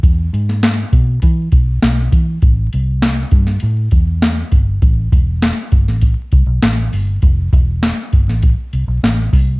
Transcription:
<<
  \new Staff \with { instrumentName = "Fingered electric bass" } { \clef bass \time 4/4 \key a \minor \tempo 4 = 100 e,8 gis,4 b,8 e8 b,,8 b,,8 e8 | a,,8 c,4 g,8 a,8 e,4 g,,8 | a,,8 e,,8. r16 g,,16 a,,8 r16 c,16 b,,16 a,,8 g,,8 | f,,8 e,,8. r16 g,,16 a,,8 r16 c,16 b,,16 a,,8 c,8 | }
  \new DrumStaff \with { instrumentName = "Drums" } \drummode { \time 4/4 <hh bd>8 hh16 sn16 <hh sn>8 <hh bd>8 <hh bd>8 <hh bd>8 <hh sn>8 <hh bd>8 | <hh bd>8 hh8 <hh sn>8 <hh bd>16 sn16 hh8 <hh bd>8 <hh sn>8 <hh bd>8 | <hh bd>8 <hh bd>8 <hh sn>8 <hh bd>16 sn16 <hh bd>8 <hh bd>8 <hh sn>8 hho8 | <hh bd>8 <hh bd>8 <hh sn>8 <hh bd>16 sn16 <hh bd>8 hh8 <hh sn>8 <hho bd>8 | }
>>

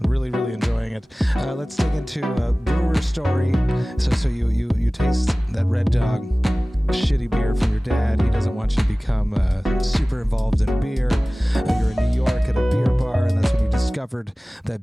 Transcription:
<<
  \new Staff \with { instrumentName = "Grand piano" } { \time 4/4 \key b \major \tempo 4 = 103 r1 | r1 | r1 | r1 |
r1 | fis''8 dis''8 dis''8 b'4 dis''8 cis''4 | }
  \new Staff \with { instrumentName = "Synth pluck" } { \time 4/4 \key b \major r8 <g b e' fis'>4~ <g b e' fis'>16 r8 <g b e' fis'>8 r16 <g b e' fis'>8 r16 <g b e' g'>16 | r8 <fis b dis' fis'>8. r16 <fis b dis' fis'>16 r16 <fis b dis' fis'>16 <fis b dis' fis'>4. r16 | r8 <fis b dis' fis'>4~ <fis b dis' fis'>16 r8 <fis b dis' fis'>8 r16 <fis b dis' fis'>8 r16 <fis b dis' fis'>16 | r8 <gis ais cis' fis'>8. r16 <gis ais cis' fis'>16 r16 <gis ais cis' fis'>16 <gis ais cis' fis'>4. r16 |
r8 <g b e' fis'>4~ <g b e' fis'>16 r8 <gis ais cis' fis'>8 r16 <gis ais cis' e'>8 r16 <gis ais cis' fis'>16 | <fis b dis' fis'>4 r8 <fis b dis' fis'>16 r16 <fis b dis' fis'>4 r8 <fis b dis' fis'>16 r16 | }
  \new Staff \with { instrumentName = "Analog synth bass" } { \clef bass \time 4/4 \key b \major r1 | b,,8 b,,4 fis,8 b,8. b,,8. b,,8 | b,,8 b,,4 fis,8 b,8. b,,8. gis,,8 | fis,,8 fis,,4 cis,8 fis,8. fis,,8. fis,,8 |
e,,8 e,,4 e,,8 fis,,8. fis,,8. ais,,8 | b,,8 b,,4~ b,,16 b,8. fis,8. b,,8. | }
  \new DrumStaff \with { instrumentName = "Drums" } \drummode { \time 4/4 bd4 <hc bd>4 bd4 <hc bd>4 | bd4 <hc bd>4 bd4 <hc bd>4 | bd4 <hc bd>4 bd4 <hc bd>4 | bd4 <hc bd>4 bd4 <hc bd>4 |
bd16 hh8 hh16 <hc bd>16 hh8 hh16 bd16 hh8 hh16 <hc bd>16 hh8 hh16 | <cymc bd>16 hh8 hh16 <hc bd>16 hh8 hh16 bd16 hh8 hh16 <hc bd>16 hh8 hh16 | }
>>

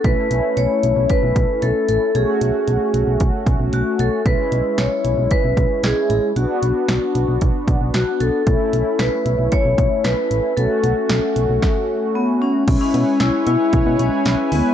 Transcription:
<<
  \new Staff \with { instrumentName = "Analog synth pad" } { \time 4/4 \key cis \phrygian \tempo 4 = 114 r1 | r1 | r1 | r1 |
r1 | r1 | <e' b' cis'' gis''>1 | }
  \new Staff \with { instrumentName = "Vibraphone" } { \time 4/4 \key cis \phrygian b'4 cis''4 b'4 a'8 a'8 | gis'2 r4 fis'8 a'8 | b'4 cis''4 b'4 gis'8 gis'8 | fis'2 r4 fis'8 a'8~ |
a'4 b'4 cis''4 b'4 | a'2. b8 cis'8~ | cis'16 cis'8. e'8 e'4 cis'4 b8 | }
  \new Staff \with { instrumentName = "Analog polysynth" } { \time 4/4 \key cis \phrygian <a cis' e'>1 | <a cis' fis'>1 | <gis cis' e'>1 | <b d' fis'>1 |
<a cis' e'>1 | <a cis' fis'>1 | <gis cis' e'>1 | }
  \new Staff \with { instrumentName = "FM bass" } { \clef bass \time 4/4 \key cis \phrygian b,,16 r16 b,,16 r16 b,,16 r16 b,,16 b,,16 r16 b,,16 b,,16 r16 b,,16 r16 a,,16 r16 | b,,16 r16 b,,16 r16 b,,16 r16 b,,16 b,,16 b,,16 r16 b,,16 b,,16 b,,16 r16 b,,16 r16 | b,,16 r16 b,,16 r16 b,,16 r16 b,,16 b,,16 r16 b,,16 b,,16 r16 b,,16 r16 a,,16 r16 | b,,16 r16 b,,16 r16 b,,16 r16 b,,16 b,,16 b,,16 r16 b,,16 b,,16 b,,16 r16 b,,16 r16 |
b,,16 r16 b,,16 r16 b,,16 r16 b,,16 b,,16 r16 b,,16 b,,16 r16 b,,16 r16 a,,16 r16 | b,,16 r16 b,,16 r16 b,,16 r16 b,,16 b,,16 r2 | b,,16 r16 b,16 r16 b,,16 r16 b,16 r16 b,,16 b,16 b,,16 r16 b,,16 r16 d,16 r16 | }
  \new DrumStaff \with { instrumentName = "Drums" } \drummode { \time 4/4 <hh bd>8 hh8 hh8 hh8 <hh bd>8 <hh bd>8 hh8 hh8 | hh8 hh8 hh8 hh8 <hh bd>8 <hh bd>8 hh8 hh8 | <hh bd>8 hh8 <hh sn>8 hh8 <hh bd>8 <hh bd>8 <hh sn>8 hh8 | hh8 hh8 <hh sn>8 hh8 <hh bd>8 <hh bd>8 <hh sn>8 hh8 |
<hh bd>8 hh8 <hh sn>8 hh8 <hh bd>8 <hh bd>8 <hh sn>8 hh8 | hh8 hh8 <hh sn>8 hh8 <bd sn>4 r4 | <cymc hh bd>8 hh8 <hh sn>8 hh8 <hh bd>8 hh8 <hh sn>8 hho8 | }
>>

